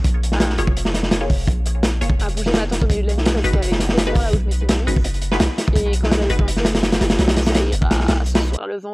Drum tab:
HH |x-x-x-x-x-x-x-o-|x-x-x-x-xxx-x-x-|x-x-x-x-x-x-x-o-|x-x-x-x-xxx-x-x-|
SD |---ooo---oooo---|----o------oo-o-|---ooo---oooo---|----o------oo-o-|
BD |o------o------o-|o------o-------o|o------o------o-|o------o-------o|

HH |x-x-x-x-x-xxxxxx|xxxxx-x-x-x-xx-x|
SD |---ooo---ooooooo|ooooo---ooo--o--|
BD |o------o--------|-------o--------|